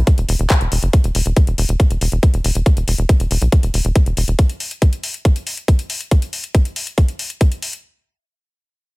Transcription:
Already playing: B3 E4 E5 B5
0.07 kick, closed hi-hat
0.18 E1, closed hi-hat
0.29 E1, open hi-hat
0.39 E1, closed hi-hat
0.50 kick, clap, closed hi-hat
0.61 E1, closed hi-hat
0.72 E1, open hi-hat
0.83 F#1, closed hi-hat
0.93 kick, closed hi-hat
1.04 E1, closed hi-hat
1.15 E1, open hi-hat
1.26 E1, closed hi-hat
1.36 kick, closed hi-hat
1.47 E1, closed hi-hat
1.58 E1, open hi-hat
1.69 E1, closed hi-hat
1.80 kick, closed hi-hat
1.91 E1, closed hi-hat
2.01 E1, open hi-hat
2.12 E1, closed hi-hat
2.23 kick, closed hi-hat
2.34 E1, closed hi-hat
2.44 E1, open hi-hat
2.55 E1, closed hi-hat
2.66 kick, closed hi-hat
2.77 E1, closed hi-hat
2.88 E1, open hi-hat
2.98 E1, closed hi-hat
3.09 kick, closed hi-hat
3.20 E1, closed hi-hat
3.31 E1, open hi-hat
3.42 B1, closed hi-hat
3.52 kick, closed hi-hat
3.63 E1, closed hi-hat
3.74 E1, open hi-hat
3.85 E1, closed hi-hat
3.96 kick, closed hi-hat
4.06 E1, closed hi-hat
4.17 E1, open hi-hat
4.28 E1, closed hi-hat
4.39 kick, closed hi-hat
4.49 closed hi-hat
4.60 open hi-hat
4.71 closed hi-hat
4.82 kick, closed hi-hat
4.93 closed hi-hat
5.03 open hi-hat
5.14 closed hi-hat
5.25 kick, closed hi-hat
5.36 closed hi-hat
5.47 open hi-hat
5.57 closed hi-hat
5.68 kick, closed hi-hat
5.79 closed hi-hat
5.90 open hi-hat
6.01 closed hi-hat
6.11 kick, closed hi-hat
6.22 closed hi-hat
6.33 open hi-hat
6.44 closed hi-hat
6.55 kick, closed hi-hat
6.65 closed hi-hat
6.76 open hi-hat
6.87 closed hi-hat
6.98 kick, closed hi-hat
7.08 closed hi-hat
7.19 open hi-hat
7.30 closed hi-hat
7.41 kick, closed hi-hat
7.52 closed hi-hat
7.62 open hi-hat
7.73 closed hi-hat

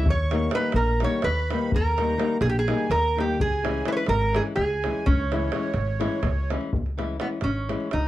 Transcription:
0.06 D#2 C#6, davul low
0.10 C#5
0.31 D#3 G3 A#3 D#4, davul high
0.51 D#3 G3 A#3 D#4 B4, davul high
0.56 B5
0.62 davul high
0.72 A#1 A#4 A#5, davul high
0.87 davul high
1.00 D#3 G3 A#3 D#4 C#5, davul high
1.06 C#6
1.22 D#2 B4 B5, davul high
1.36 davul high
1.50 D#3 G3 A#3 D#4, davul high
1.72 D#2 A#4 A#5, davul low
1.98 D#3 G3 A#3 D#4, davul high
2.17 D#3 G3 A#3 D#4, davul high
2.30 davul high
2.41 A#1 G#4 G#5, davul high
2.49 G4 G5
2.55 G#4, davul high
2.60 G#5
2.67 D#3 G3 A#3 D#4, davul high
2.90 D#2 A#4 A#5, davul high
3.05 davul high
3.17 D#3 G3 A#3 D#4 G4, davul high
3.21 G5
3.40 C#2 G#4 G#5, davul low
3.64 E3 G#3 C#4 E4, davul high
3.85 E3 G#3 C#4 E4 B4, davul high
3.90 C#5 B5
3.95 B4 C#6, davul high
4.01 B5
4.06 G#1 A#4, davul high
4.13 A#5
4.20 davul high
4.33 E3 G#3 C#4 E4 G#4, davul high
4.38 G#5
4.56 C#2 G#4, davul high
4.60 G#5
4.70 davul high
4.84 E3 G#3 C#4 E4, davul high
5.06 C#2 C#4, davul low
5.10 C#5
5.20 davul high
5.32 E3 G#3 C#4 E4, davul high
5.42 davul high
5.52 E3 G#3 C#4 E4, davul high
5.63 davul high
5.74 G#1, davul high
5.88 davul high
6.00 E3 G#3 C#4 E4, davul high
6.12 davul high
6.23 C#2, davul high, davul low
6.50 E3 G#3 C#4 E4, davul high
6.61 davul high
6.73 C#2, davul low
6.86 davul high
6.98 E3 G#3 C#4 E4, davul high
7.20 E3 G#3 B3 C#4 E4, davul high
7.41 G#1 C#4, davul high
7.69 E3 G#3 C#4 E4, davul high
7.80 davul high
7.91 C#2 D#4, davul high

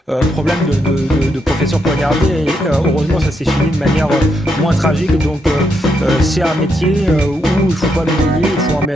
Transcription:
0.21 G#1 D#3, kick, snare, closed hi-hat, shekere
0.36 closed hi-hat, shekere
0.47 snare, closed hi-hat, claves, shekere
0.60 F#3, muted fingered electric bass stroke, shekere
0.71 G#1, closed hi-hat, shekere
0.85 F#3, closed hi-hat, claves, shekere
0.97 open hi-hat, shekere
1.10 D#2 D#3, kick, snare, closed hi-hat, shekere
1.21 kick, closed hi-hat, claves, shekere
1.35 closed hi-hat, shekere
1.47 G#1, kick, snare, closed hi-hat, shekere
1.60 F#3, claves, shekere
1.72 closed hi-hat, shekere
1.85 B1 F#3, snare, closed hi-hat, shekere
1.97 snare, open hi-hat, claves, shekere
2.10 D#3, snare, closed hi-hat, shekere
2.21 D#2 D#3, kick, closed hi-hat, shekere
2.36 closed hi-hat, shekere
2.46 snare, closed hi-hat, claves, shekere
2.60 F#3, muted fingered electric bass stroke, shekere
2.71 D#2, closed hi-hat, shekere
2.85 F#3, claves, shekere
2.97 open hi-hat, shekere
3.10 D#3, kick, shekere
3.22 kick, closed hi-hat, claves, shekere
3.34 muted fingered electric bass stroke, closed hi-hat, shekere
3.46 C#2, snare, closed hi-hat, shekere
3.60 F#3, closed hi-hat, claves, shekere
3.73 closed hi-hat, shekere
3.84 C#2 F#3, snare, shekere
3.96 kick, closed hi-hat, claves, shekere
4.10 D#3, snare, closed hi-hat, shekere
4.21 G#1 D#3, kick, closed hi-hat, shekere
4.35 closed hi-hat, shekere
4.46 snare, closed hi-hat, claves, shekere
4.59 F#3, muted fingered electric bass stroke, shekere
4.71 G#1, closed hi-hat, shekere
4.83 F#3, closed hi-hat, claves, shekere
4.96 open hi-hat, shekere
5.08 D#2 D#3, kick, closed hi-hat, shekere
5.20 kick, closed hi-hat, claves, shekere
5.34 closed hi-hat, shekere
5.45 G#1, kick, snare, closed hi-hat, shekere
5.58 F#3, snare, claves, shekere
5.70 closed hi-hat, shekere
5.84 C#2 F#3, snare, closed hi-hat, shekere
5.95 open hi-hat, claves, shekere
6.08 D#3, snare, closed hi-hat, shekere
6.19 D#2 D#3, kick, closed hi-hat, shekere
6.33 closed hi-hat, shekere
6.44 snare, closed hi-hat, claves, shekere
6.58 F#3, muted fingered electric bass stroke, shekere
6.69 D#2, closed hi-hat, shekere
6.82 F#3, claves, shekere
6.94 open hi-hat, shekere
7.08 D#3, kick, shekere
7.19 kick, closed hi-hat, claves, shekere
7.32 muted fingered electric bass stroke, closed hi-hat, shekere
7.44 C#2, snare, closed hi-hat, shekere
7.57 F#3, closed hi-hat, claves, shekere
7.69 closed hi-hat, shekere
7.82 A#1 F#3, snare, shekere
7.92 kick, closed hi-hat, claves, shekere
8.07 D#3, snare, closed hi-hat, shekere
8.18 G#1 D#3 F#3 B3 D#4 F#4, kick, closed hi-hat, shekere
8.32 closed hi-hat, shekere
8.43 snare, closed hi-hat, high conga, claves, shekere
8.57 F#3 B3 D#4 F#4, muted fingered electric bass stroke, snare, shekere
8.68 G#1, closed hi-hat, shekere
8.82 F#3 D#4 F#4, closed hi-hat, claves

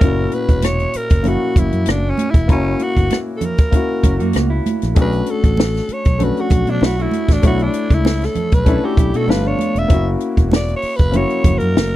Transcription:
Already playing: A#4
0.00 F#1 A#2 C#4 E4 F#4, kick, closed hi-hat, muted conga
0.32 B4, closed hi-hat, muted conga
0.49 E1, kick, closed hi-hat
0.62 C#5, cross-stick, closed hi-hat, high conga
0.79 closed hi-hat
0.94 A#4, muted fingered electric bass stroke, closed hi-hat
1.10 F#1, kick, closed hi-hat
1.23 A#3 C#4 E4 F#4, closed hi-hat, muted conga, low conga
1.28 F#4
1.56 F#1 E4, kick, closed hi-hat, muted conga, low conga
1.72 F#2, closed hi-hat
1.86 F#1, cross-stick, closed hi-hat, high conga
1.90 D4
2.10 C#4
2.18 closed hi-hat, high conga
2.31 E1 E4, kick, closed hi-hat
2.48 F#1 A#3 C#4 E4 F#4, kick, closed hi-hat, muted conga
2.52 C#4
2.79 F#4, closed hi-hat, muted conga
2.97 G1, kick, closed hi-hat
3.10 cross-stick, closed hi-hat, high conga
3.37 A4
3.41 closed hi-hat, low conga
3.45 A#4
3.58 kick, closed hi-hat
3.71 A#3 C#4 E4 F#4, kick, closed hi-hat, muted conga
4.03 F#1 C#4 A#4, kick, closed hi-hat, muted conga
4.20 F#2 A#3 F#4, closed hi-hat
4.33 C#2, cross-stick, closed hi-hat, high conga
4.50 E4
4.66 closed hi-hat, high conga
4.82 A#1, cross-stick, closed hi-hat
4.95 B1 A3 C#4 D4 F#4, kick, closed hi-hat, muted conga
5.01 B4
5.13 closed hi-hat
5.26 closed hi-hat, muted conga
5.31 A4
5.44 A1, kick, closed hi-hat
5.57 snare, high conga
5.74 snare, closed hi-hat
5.89 muted fingered electric bass stroke, closed hi-hat
5.93 C#5
6.05 B1, kick, closed hi-hat
6.19 A3 C#4 D4 F#4, closed hi-hat, muted conga, low conga
6.24 B4
6.37 F#4, closed hi-hat
6.50 B1, kick, closed hi-hat, muted conga, low conga
6.67 B2 F#3 D4, closed hi-hat
6.81 B1 E4, snare, high conga
6.86 F#4
6.99 A3 E4 F#4, closed hi-hat
7.11 closed hi-hat, high conga
7.28 A1, kick, snare, closed hi-hat
7.33 D4
7.42 B1 A3 D4 E4 C#5, kick, closed hi-hat, muted conga
7.47 F#4
7.59 D4, closed hi-hat
7.74 closed hi-hat, muted conga
7.90 C#2, kick, closed hi-hat
7.95 E4
8.05 snare, high conga
8.21 snare, closed hi-hat
8.25 A4
8.35 muted fingered electric bass stroke, closed hi-hat, low conga
8.52 B1 B4, kick, closed hi-hat
8.65 A3 C#4 D4 E4 A4, kick, closed hi-hat, muted conga
8.84 A3 F#4 G4
8.97 B1 E4, kick, closed hi-hat, muted conga
9.14 B2 A3 F#4 A4, closed hi-hat
9.26 G1 G3 A3 B3 D4 E4 F4 B4, high conga
9.30 snare
9.46 F3 D4 C#5
9.59 closed hi-hat, high conga
9.75 E1 E5, closed hi-hat
9.88 F#1 A#3 C#4 E4, kick, closed hi-hat, muted conga
9.92 F#4
10.20 closed hi-hat
10.37 E1, kick, closed hi-hat
10.51 snare, high conga
10.56 D5
10.68 closed hi-hat
10.76 C#5
10.82 muted fingered electric bass stroke, open hi-hat
10.96 F#1 B4, kick, closed hi-hat
11.11 A#3 C#4 E4 F#4, closed hi-hat, muted conga, low conga
11.16 C#5
11.30 closed hi-hat
11.44 F#1, kick, closed hi-hat, muted conga, low conga
11.58 F#2 A#4, closed hi-hat
11.75 F#1, snare, high conga

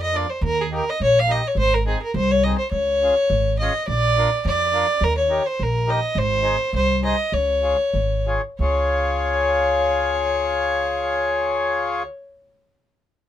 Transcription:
Already playing: F2
0.02 D#5
0.13 A#3 D4 F4 D5
0.30 C5
0.41 D#2 A#4
0.61 G#4
0.71 A#3 D#4 G4
0.75 A#4
0.89 D#5
1.00 A#1 C#5
1.19 F5
1.27 A#3 D#4 G4 D#5
1.47 C#5
1.55 G#1 C5
1.74 A#4
1.86 C4 D#4 G#4
2.02 A#4
2.14 C2 C5
2.31 C#5
2.43 C4 D#4 G#4 D#5
2.58 C5
2.71 C#2 C#5
3.02 C#4 F4 G#4
3.30 G#1
3.58 C#4 F4 G#4 D#5
3.88 A#1 D5
4.18 D4 F4 A#4
4.45 F2 D5
4.73 D4 F4 A#4
5.01 D#2 A#4
5.17 C#5
5.29 D#4 G4 A#4
5.46 C5
5.60 A#1 A#4
5.87 D#4 G4 A#4 D#5
6.15 G#1 C5
6.43 D#4 G#4 C5
6.73 C2 C5
7.02 D#4 G#4 C5 D#5
7.32 C#2 C#5
7.63 F4 G#4 C#5
7.94 G#1
8.27 F4 G#4 C#5
8.59 C#2 F4 G#4 C#5

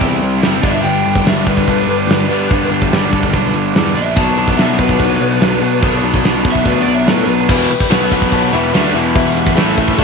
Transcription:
Already playing: C3 G3 C4 G5
0.00 E2 C3 G3 C4 E4, kick, open hi-hat
0.22 C2
0.41 F#1 C3 G3 C4 E4, snare, open hi-hat
0.62 G1 G2 D3 G3 B3 D4 E5, kick
0.83 G1 G2 D3 G3 B3 D4 G4 G5, open hi-hat
1.04 G1 G3 B3 D4
1.15 kick
1.24 G1 D3 G3 B3 D4 E5, snare, open hi-hat
1.45 G1 G3 B3 D4 B4, kick
1.57 kick
1.66 G1 G2 D3 G3 B3 D4, kick, open hi-hat
1.87 G1
2.07 G1 D3 G3 B3 D4, snare, open hi-hat
2.28 G2 D3 G3 B3 D4
2.50 G1 G2 D3 G3 B3 D4, kick, open hi-hat
2.70 G1 G3 B3 D4
2.82 kick
2.91 G1 D3 G3 B3 D4, snare, open hi-hat
3.12 G1 G3 B3 D4, kick
3.23 kick
3.33 B1 G2 D3 G3 B3 D4, kick, open hi-hat
3.54 G1
3.74 E2 D3 G3 B3 D4, snare, open hi-hat
3.95 A#1 G3 B3 D4 E5
4.16 B1 B2 F#3 B3 D4 F#4 A5, kick, open hi-hat
4.36 B1 F#3 B3 D4
4.48 kick
4.57 B1 B2 F#3 B3 D4 E5, snare, open hi-hat
4.78 B1 F#3 B3 D4 B4, kick
4.89 kick
4.98 B1 B2 F#3 B3 D4, kick, open hi-hat
5.20 B1
5.40 B1 B2 F#3 B3 D4, snare, open hi-hat
5.61 B2 F#3 B3 D4
5.82 B1 B2 F#3 B3 D4, kick, open hi-hat
6.02 B1 F#3 B3 D4
6.14 kick
6.23 B1 B2 F#3 B3 D4, snare, open hi-hat
6.44 B1 F#3 B3 D4, kick
6.52 E5, kick
6.65 D2 B2 F#3 B3 D4 B4, kick, open hi-hat
6.81 D5
6.87 B1
6.94 E5
7.07 A2 B2 F#3 B3 D4 B4, snare, open hi-hat
7.18 A3 B3 B4
7.25 B1 C4 D4
7.29 F#3 B3 E4 F4
7.36 G4 A4
7.41 B4 C5
7.47 E1 E2 B2 E3 G3 B3 E4 G4 B4 D5, kick, crash
7.68 B3 E4 G4 B4, muted overdriven electric guitar stroke, crash
7.80 kick
7.89 B1 B2 F#3 B3 F#4 B4 F#5, snare, crash
8.11 B3 F#4 B4 F#5, kick, crash
8.22 kick
8.31 B3 F#4 B4 A5, kick, crash
8.52 E1 E2 B2 E3 B3 E4 G4 B4 E5, crash
8.73 D2 D3 A3 D4, snare, crash
8.93 E1 E2 B2 E3 E4 G4 B4 E5, crash
9.14 E4 G4 B4 E5, kick, crash
9.36 E4 G4 B4 E5, crash
9.46 kick
9.55 A1 A2 E3 A3 E4 A4 E5 A5, snare, crash
9.76 E4 A4 E5 A5, kick, crash
9.88 kick
9.98 D2 D3 A3 D4 A4 D5 A5, kick, crash

